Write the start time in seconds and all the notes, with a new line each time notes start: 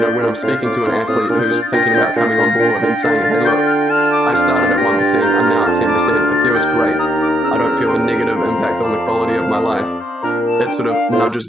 0.00 D5 G6
0.20 A#2 D4 F4 F6
0.42 A2 C4 F4 F5 F6
0.64 A2 C4 F4 D6
0.86 A2 C4 F4 C6
1.08 A2 C4 F4 D#6
1.28 A#2 D4 F4 D5 F6
1.40 G6
1.51 A#2 D4 F4
1.62 A6
1.73 A#2 D4 F4 G5 A#6
1.94 A#2 D4 F4 G6
2.05 A6
2.16 A#2 D4 F4 F5 A#6
2.38 A#2 D4 F4
2.60 A#2 D4 F4 G5
2.81 A#2 D4 F4
3.03 D3 D4 F4 F5 A6
3.24 A6
3.45 G5 G6
3.67 F6
3.90 D4 F4 A5 F6
4.12 D6
4.33 F2 D4 F4 F5 F6
4.55 A6
4.77 G2 D4 F4 G5 A#6
4.99 A6
5.21 D4 F4 A#5 G6
5.42 F6
5.65 F2 D4 F4 A5 F6
5.86 D6
6.08 D2 D4 F4 F6
6.32 A6
6.54 D#2 D#4 A#4 G5 G6
6.76 F6
6.99 D#4 A#4 A#5 D#6
7.22 D6
7.43 E2 C#4 A#4 E6
7.55 F6
7.65 E6
7.88 G5 C6
8.12 A#5
8.36 F2 C4 C5 F5 A#5
8.83 C4 D5 A5
9.07 C5
9.30 F5
9.53 D#5
9.77 D5
10.00 C5
10.23 A#2 D4 A#4 A#5
10.45 A5
10.66 D4 G5
10.89 F5
11.11 A2 F4 C5 F5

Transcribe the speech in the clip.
know, when I'm speaking to an athlete who's thinking about coming on board and saying, hey, look, I started at 1%, I'm now at 10%. It feels great. I don't feel a negative impact on the quality of my life. It sort of nudges